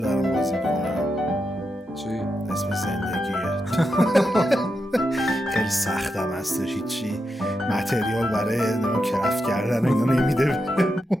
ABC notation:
X:1
M:4/4
L:1/16
Q:"Swing" 1/4=195
K:G
V:1 name="Grand piano"
[Gc]2 [ce]2 [df]2 [ce]2 [df]2 [ce]2 [Ad]2 [df]2 | [dg]12- [dg]2 z2 | [dd']2 [ff']2 [gg']2 [ff']2 [gg']2 [ee']2 [dd']3 [ee']- | [ee']2 [dd']2 [Bb]2 [Bb]2 [ee']2 [dbd']4 z2 |
[ee']2 [gg']2 [aa']2 [gg']2 [aa']4 [ge'g']4 | [dad']12 z4 | [dd']2 [ff']2 [gg']2 [ff']2 [gg']2 [ee']2 [dd']3 [ee']- | [ee']2 [dd']2 [Bb]2 [Bb]2 [ee']2 [dbd']4 z2 |
[cc']2 [ee']2 [ff']2 [ee']2 [ff']2 [ee']2 [dd']2 [ff']2 |]
V:2 name="Grand piano" clef=bass
[C,,C,]4 [G,B,E]4 [D,,D,G,B,D]4 [D,,D,F,CD]4 | [G,,,G,,]4 [G,B,D]4 [D,,D,]4 [_A,,,_A,,]4 | [G,,,G,,]4 [D,,,D,,]4 [G,B,G]4 [G,,,G,,]4 | B,,4 [G,DG]4 B,,4 [G,DG]4 |
[C,E]4 [G,CG]4 G,,4 [G,CG]4 | [D,F]4 [C,E]4 [B,,D]4 [A,,C]4 | [G,,B,]4 [G,B,D]4 D,,4 [G,B,D]4 | B,,4 [G,B,D]4 B,,4 [G,B,D]4 |
[C,E]4 [G,B,E]4 [D,G,B,D]4 [D,F,CDF]4 |]